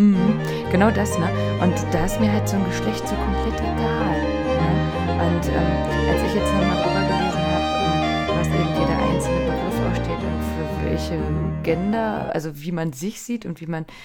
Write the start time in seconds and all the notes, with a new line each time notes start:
0.13 D#2 A#3 D#4 G4 A#4 G5
0.27 G#4 C5 G#5
0.39 A#4 D5 A#5
0.63 F1 F2 G4 A#4 G5
0.75 G#4 C5 G#5
0.87 A#4 D5 A#5
1.10 G#1 G#2 C5 D#5 C6
1.24 D5 F5 D6
1.35 C5 D#5 C6
1.58 G1 G2 A#3 D#4 A#4 D#5 A#5
1.72 G#4 C5 G#5
1.84 G4 A#4 G5
2.07 G#1 G#2 D#4 A#4 D#5 A#5
2.19 G#4 C5 G#5
2.32 G4 A#4 G5
2.42 F4 G#4 F5
2.55 A#1 A#2 D#4 G4 A#4 G5
3.00 C2 C3 C4 D#4 D#5
3.04 G4
3.14 F4 G#4 F5
3.26 G4 A#4 G5
3.51 D#2 D#3 D#4 G4 D#5
3.62 F4 G#4 F5
3.74 G4 A#4 G5
3.98 D2 D3 G#4 C5 G#5
4.10 A#4 D5 A#5
4.22 G#4 C5 G#5
4.43 D#3 C4 D#4 G4 C5 G5
4.47 D#2 D#3
4.59 F4 G#4 F5
4.70 D#4 G4 D#5
4.94 F2 F3 C4 G4 C5 G5
5.05 F4 G#4 F5
5.17 D#4 G4 D#5
5.29 D4 F4 D5
5.41 D2 D3 C4 D#4 G4 D#5
5.87 D2 D3 A#3 F4 A#4 D5 A#5
6.12 F4 G#4 C5 G#5
6.25 A#4 D5 A#5
6.37 D2 D3 F4 C5 D#5 C6
6.60 F4 D5 F5 D6
6.71 D#5 G5 D#6
6.84 D2 D3 F4 F5 A#5 F6
7.08 F4 G5 A#5 G6
7.20 F5 G#5 F6
7.29 D#2 D#3 A#3 D#4 G4 D#5 G5
7.34 D#6
7.56 G4
7.79 D#2 D#3 G4
8.02 G4 D5 F5 D6
8.27 D#2 D#3 G4 C5 D#5 C6
8.51 G4 D5 F5 D6
8.62 D#5 G5 D#6
8.72 C#2 C#3 A#3 D#4 C#5 G5 C#6
8.99 D#4 C5 D#5 C6
9.11 A#4 C#5 A#5
9.19 C2 G#3 D#4 G#4
9.23 C3 D#4 C5 G#5
9.47 D#4 G4 A#4 G5
9.59 F4 G#4 F5
9.67 A#1 A#2 A#3 D4 G4 A#4 G5
9.72 A#2 D4
9.83 G#4 C5 G#5
9.96 D4 G4 A#4 G5
10.08 F4 G#4 F5
10.17 D#2 D#3 G3 A#3 D#4 G4 D#5
10.45 G3
10.69 D#2 D#3 G3
10.94 G3
11.18 D#2 D#3 G3
11.43 G3
11.64 C2 C4 D#4 G4 F5
11.91 C2 D#4 C5 G5
12.15 C2 C4 G4 G#5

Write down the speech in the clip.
Mhm. Genau das, ne? Und da ist mir halt so ein Geschlecht so komplett egal. Mhm. Ne? Und ähm, als ich jetzt nochmal drüber gelesen habe, ähm, was eben jeder einzelne Begriff aussteht und für welche Gender, also wie man sich sieht und wie man